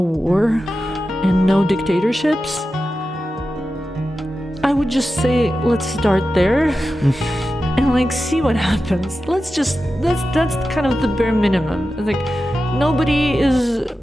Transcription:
0.27 1.50 D#3 soft
0.47 0.88 D#4 soft
0.68 1.06 G#4 medium
0.68 1.29 A#4 soft
0.89 1.71 D#4 soft
1.09 2.31 C#4 soft
1.09 1.47 A#4 medium
1.30 1.91 A#4 soft
1.50 2.72 D#3 soft
1.50 2.32 A#4 medium
1.71 2.11 D#4 soft
1.91 2.52 A#4 soft
2.12 2.93 D#4 soft
2.32 3.55 C#4 soft
2.32 2.70 G#4 medium
2.52 3.13 A#4 soft
2.72 3.95 D#3 medium
2.72 3.92 F#4 soft
2.93 3.34 D#4 soft
3.13 3.75 A#4 soft
3.34 4.16 D#4 soft
3.55 4.76 C#4 soft
3.75 4.36 A#4 soft
3.95 5.17 D#3 medium
4.16 4.56 D#4 soft
4.37 4.97 A#4 soft
4.56 5.62 D#4 soft
4.77 5.58 C#4 soft
4.97 6.39 A#4 soft
5.17 5.95 D#2 medium
5.17 7.61 D#3 medium
5.17 5.98 F#4 medium
5.59 8.02 C#4 soft
5.98 7.17 D#2 medium
5.98 6.80 D#4 soft
5.98 7.17 A#4 medium
6.40 7.20 A#4 soft
6.81 8.44 D#4 soft
7.20 7.59 A#1 medium
7.20 7.59 G#4 medium
7.20 8.83 A#4 medium
7.61 8.39 D#2 medium
7.61 10.51 D#3 medium
7.61 9.62 F#4 medium
8.02 10.48 C#4 soft
8.43 9.62 D#2 medium
8.43 9.25 D#4 soft
8.84 9.65 A#4 medium
9.26 10.51 D#4 soft
9.66 10.05 F#1 medium
9.66 10.15 A#4 soft
10.07 10.85 B1 medium
10.07 12.51 B2 medium
10.07 10.91 F#4 medium
10.48 12.93 C#4 soft
10.89 12.07 B1 medium
10.89 11.70 D#4 soft
10.89 12.08 A#4 medium
11.71 13.33 D#4 soft
12.11 12.50 F#1 medium
12.11 12.54 G#4 medium
12.11 13.61 B4 soft
12.52 13.30 B1 medium
12.52 13.61 B2 medium
12.52 13.61 F#4 medium
12.93 13.61 C#4 soft
13.34 13.61 B1 medium
13.34 13.61 D#4 soft

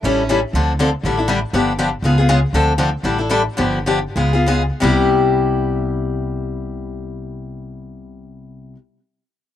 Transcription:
0.03 0.43 A1 medium
0.03 0.22 E3 medium
0.03 0.22 G3 medium
0.03 0.22 C#4 medium
0.03 0.22 E4 medium
0.03 0.22 A4 medium
0.29 0.39 E3 medium
0.29 0.39 G3 medium
0.29 0.39 C#4 medium
0.29 0.39 E4 medium
0.29 0.39 A4 medium
0.53 0.93 D2 medium
0.53 0.72 D3 medium
0.53 0.72 F3 medium
0.53 0.72 C4 medium
0.53 0.72 D4 medium
0.53 0.73 A4 medium
0.79 0.89 D3 medium
0.79 0.89 F3 medium
0.79 0.89 C4 medium
0.79 0.89 D4 medium
0.79 0.89 A4 medium
1.03 1.43 A1 medium
1.03 1.17 D3 medium
1.03 1.18 G3 medium
1.03 1.18 D4 medium
1.03 1.17 E4 medium
1.03 1.16 A4 medium
1.17 1.28 D4 soft
1.17 1.28 E4 soft
1.17 1.28 A4 soft
1.28 1.38 D3 medium
1.28 1.38 G3 medium
1.28 1.39 D4 medium
1.28 1.39 E4 medium
1.28 1.39 A4 medium
1.53 1.93 G1 medium
1.53 1.71 D3 medium
1.53 1.71 F3 medium
1.53 1.72 B3 medium
1.53 1.72 D4 medium
1.53 1.72 G4 medium
1.79 1.88 D3 medium
1.79 1.89 F3 medium
1.79 1.89 B3 medium
1.79 1.89 D4 medium
1.79 1.89 G4 medium
2.02 2.43 C#2 medium
2.02 2.17 C#3 medium
2.02 2.17 G#3 medium
2.02 2.18 B3 medium
2.02 2.18 F4 medium
2.02 2.17 G#4 medium
2.18 2.28 B3 soft
2.18 2.28 F4 soft
2.18 2.28 G#4 medium
2.29 2.39 C#3 medium
2.29 2.39 G#3 medium
2.29 2.39 B3 medium
2.29 2.39 F4 medium
2.29 2.39 G#4 medium
2.53 2.94 D2 medium
2.53 2.72 D3 medium
2.53 2.72 F3 medium
2.53 2.72 C4 medium
2.53 2.72 D4 medium
2.53 2.72 A4 medium
2.78 2.88 D3 medium
2.78 2.89 F3 medium
2.78 2.89 C4 medium
2.78 2.89 D4 medium
2.78 2.89 A4 medium
3.03 3.47 A1 medium
3.03 3.18 D3 medium
3.03 3.18 G3 medium
3.03 3.18 D4 medium
3.03 3.18 E4 medium
3.03 3.17 A4 medium
3.18 3.29 D4 soft
3.18 3.29 E4 soft
3.18 3.30 A4 soft
3.29 3.41 D3 medium
3.29 3.41 G3 medium
3.29 3.41 D4 medium
3.29 3.41 E4 medium
3.29 3.42 A4 medium
3.57 4.05 G1 medium
3.57 3.78 D3 medium
3.57 3.78 F3 medium
3.57 3.78 B3 medium
3.57 3.78 D4 medium
3.57 3.78 G4 medium
3.86 3.98 D3 medium
3.86 3.98 F3 medium
3.86 3.99 B3 medium
3.86 3.99 D4 medium
3.86 3.99 G4 medium
4.16 4.69 C#2 medium
4.16 4.33 C#3 medium
4.16 4.33 G#3 medium
4.16 4.33 B3 medium
4.16 4.33 F4 medium
4.16 4.32 G#4 medium
4.33 4.46 B3 soft
4.33 4.47 F4 soft
4.33 4.47 G#4 soft
4.46 4.61 C#3 medium
4.46 4.61 G#3 medium
4.46 4.61 B3 medium
4.46 4.62 F4 medium
4.46 4.62 G#4 medium
4.80 8.73 C2 medium
4.80 8.75 C3 medium
4.80 8.76 G3 medium
4.80 8.76 B3 medium
4.80 8.78 E4 medium
4.80 8.78 G4 medium

